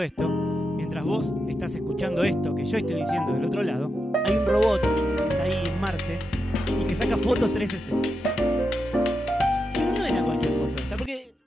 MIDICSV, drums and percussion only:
0, 0, Header, 1, 2, 480
1, 0, Start_track
1, 0, Key_signature, -3, "minor"
1, 0, Tempo, 341880
1, 250, Time_signature, 3, 2, 24, 8
1, 15524, End_track
2, 0, Start_track
2, 0, Title_t, "Drums"
2, 6003, Note_on_c, 9, 51, 54
2, 6004, Note_on_c, 9, 36, 29
2, 6143, Note_off_c, 9, 51, 0
2, 6144, Note_off_c, 9, 36, 0
2, 6490, Note_on_c, 9, 44, 45
2, 6490, Note_on_c, 9, 51, 57
2, 6631, Note_off_c, 9, 44, 0
2, 6631, Note_off_c, 9, 51, 0
2, 6786, Note_on_c, 9, 36, 76
2, 6788, Note_on_c, 9, 51, 68
2, 6927, Note_off_c, 9, 36, 0
2, 6929, Note_off_c, 9, 51, 0
2, 6969, Note_on_c, 9, 44, 50
2, 7110, Note_off_c, 9, 44, 0
2, 7271, Note_on_c, 9, 51, 39
2, 7411, Note_off_c, 9, 51, 0
2, 7447, Note_on_c, 9, 36, 28
2, 7447, Note_on_c, 9, 51, 53
2, 7587, Note_off_c, 9, 36, 0
2, 7587, Note_off_c, 9, 51, 0
2, 7747, Note_on_c, 9, 51, 38
2, 7888, Note_off_c, 9, 51, 0
2, 7934, Note_on_c, 9, 44, 43
2, 7934, Note_on_c, 9, 51, 51
2, 8074, Note_off_c, 9, 44, 0
2, 8074, Note_off_c, 9, 51, 0
2, 8234, Note_on_c, 9, 51, 42
2, 8374, Note_off_c, 9, 51, 0
2, 8411, Note_on_c, 9, 51, 54
2, 8551, Note_off_c, 9, 51, 0
2, 8712, Note_on_c, 9, 51, 40
2, 8852, Note_off_c, 9, 51, 0
2, 8885, Note_on_c, 9, 36, 31
2, 8886, Note_on_c, 9, 51, 49
2, 9026, Note_off_c, 9, 36, 0
2, 9026, Note_off_c, 9, 51, 0
2, 9182, Note_on_c, 9, 38, 44
2, 9322, Note_off_c, 9, 38, 0
2, 9362, Note_on_c, 9, 44, 54
2, 9362, Note_on_c, 9, 51, 59
2, 9502, Note_off_c, 9, 44, 0
2, 9502, Note_off_c, 9, 51, 0
2, 9671, Note_on_c, 9, 51, 41
2, 9812, Note_off_c, 9, 51, 0
2, 9846, Note_on_c, 9, 44, 54
2, 9846, Note_on_c, 9, 51, 63
2, 9987, Note_off_c, 9, 44, 0
2, 9987, Note_off_c, 9, 51, 0
2, 10147, Note_on_c, 9, 51, 37
2, 10287, Note_off_c, 9, 51, 0
2, 10325, Note_on_c, 9, 36, 32
2, 10329, Note_on_c, 9, 51, 51
2, 10465, Note_off_c, 9, 36, 0
2, 10469, Note_off_c, 9, 51, 0
2, 10805, Note_on_c, 9, 44, 41
2, 10805, Note_on_c, 9, 51, 57
2, 10945, Note_off_c, 9, 44, 0
2, 10945, Note_off_c, 9, 51, 0
2, 11284, Note_on_c, 9, 44, 59
2, 11284, Note_on_c, 9, 51, 61
2, 11424, Note_off_c, 9, 44, 0
2, 11424, Note_off_c, 9, 51, 0
2, 11577, Note_on_c, 9, 38, 29
2, 11580, Note_on_c, 9, 51, 36
2, 11717, Note_off_c, 9, 38, 0
2, 11720, Note_off_c, 9, 51, 0
2, 11759, Note_on_c, 9, 51, 51
2, 11761, Note_on_c, 9, 36, 31
2, 11899, Note_off_c, 9, 51, 0
2, 11902, Note_off_c, 9, 36, 0
2, 12244, Note_on_c, 9, 44, 43
2, 12244, Note_on_c, 9, 51, 60
2, 12384, Note_off_c, 9, 44, 0
2, 12384, Note_off_c, 9, 51, 0
2, 12717, Note_on_c, 9, 44, 58
2, 12717, Note_on_c, 9, 51, 66
2, 12858, Note_off_c, 9, 44, 0
2, 12858, Note_off_c, 9, 51, 0
2, 13019, Note_on_c, 9, 51, 38
2, 13160, Note_off_c, 9, 51, 0
2, 13198, Note_on_c, 9, 36, 32
2, 13201, Note_on_c, 9, 51, 55
2, 13339, Note_off_c, 9, 36, 0
2, 13342, Note_off_c, 9, 51, 0
2, 13684, Note_on_c, 9, 44, 54
2, 13684, Note_on_c, 9, 51, 58
2, 13824, Note_off_c, 9, 44, 0
2, 13824, Note_off_c, 9, 51, 0
2, 13983, Note_on_c, 9, 51, 42
2, 14123, Note_off_c, 9, 51, 0
2, 14164, Note_on_c, 9, 51, 54
2, 14304, Note_off_c, 9, 51, 0
2, 14639, Note_on_c, 9, 36, 28
2, 14643, Note_on_c, 9, 51, 51
2, 14779, Note_off_c, 9, 36, 0
2, 14783, Note_off_c, 9, 51, 0
2, 15126, Note_on_c, 9, 44, 43
2, 15126, Note_on_c, 9, 51, 55
2, 15267, Note_off_c, 9, 44, 0
2, 15267, Note_off_c, 9, 51, 0
2, 15419, Note_on_c, 9, 51, 42
2, 15524, Note_off_c, 9, 51, 0
2, 15524, End_track
0, 0, End_of_file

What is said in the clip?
esto, mientras vos estás escuchando esto que yo estoy diciendo del otro lado, hay un robot que está ahí en Marte y que saca fotos 360. Pero no era cualquier foto esta, porque